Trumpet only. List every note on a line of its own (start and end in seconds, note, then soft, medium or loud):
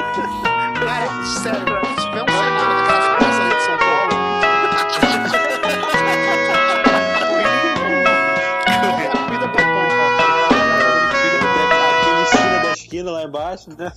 2.29 3.16 G4 medium
3.15 3.77 B4 loud
3.78 4.07 A#4 medium
4.08 5.28 G#4 medium
5.94 6.82 C#5 medium
6.84 7.46 E5 loud
7.44 7.75 D#5 medium
7.76 8.94 C#5 medium
9.61 10.54 B4 loud
10.52 11.12 D#5 loud
11.13 11.44 C#5 loud
11.43 12.37 B4 loud
12.35 12.75 D#5 loud